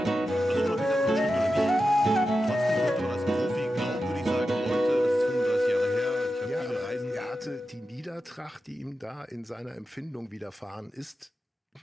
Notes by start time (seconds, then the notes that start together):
0.05 F#3 B3 D#4 F#4 B4
0.28 F#2 B4
0.54 F#3 A3 C#4 F#4 A4
0.67 A4
0.78 C#3 C#5
1.07 F#3 A3 C#4 F#4 A4
1.17 D#5
1.28 F#2 E5
1.56 F#3 A3 C#4 F#4 A4
1.69 F#5
1.79 C#3 G#5
2.04 F#3 A3 C#4 F#4 A4
2.16 F#5
2.26 F#3 A3 C#4 F#4 A4 E5
2.48 B2 D#5
2.75 F#3 B3 D#4 F#4 B4
2.88 C#5
2.99 F#2 B4
3.27 F#3 B3 D#4 F#4 B4
3.49 B2
3.77 F#3 B3 D#4 F#4 B4
4.01 F#2
4.25 F#3 B3 D#4 F#4 B4
4.48 F#3 B3 D#4 F#4 B4
4.66 B3 D#4 B4
4.71 F#4 B4